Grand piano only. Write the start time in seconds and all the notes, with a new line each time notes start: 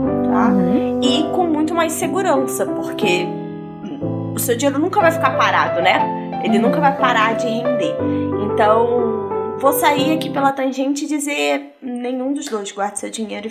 0.03 G1 G2 B3 D4 G4
0.07 D5
1.03 B3 D4 G4 E5
1.13 F5
2.02 C3 G3 E4
2.36 G4
2.67 E4
3.01 E3 G#3 D4 G#4
4.01 A2 E3 C4
5.00 A2 E3 C4 E5
5.33 D5
5.67 E5
5.82 G5
5.98 F3 A3 C4 A5
6.33 G5
6.49 F5
6.65 D5
6.98 D3 F#3 C4 E5
7.32 E5
7.65 D5
7.82 C5
7.98 G2 D3 B3 B4
8.32 G4
8.49 A4
8.65 B4
8.90 A4
8.98 G4
9.31 A4
9.65 B4
9.82 B4
9.96 C3 E3 G3 C5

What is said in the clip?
tá? Uhum. E com muito mais segurança, porque o seu dinheiro nunca vai ficar parado, né? Ele uhum. nunca vai parar de render. Então, vou sair aqui pela tangente e dizer: nenhum dos dois guarde seu dinheiro e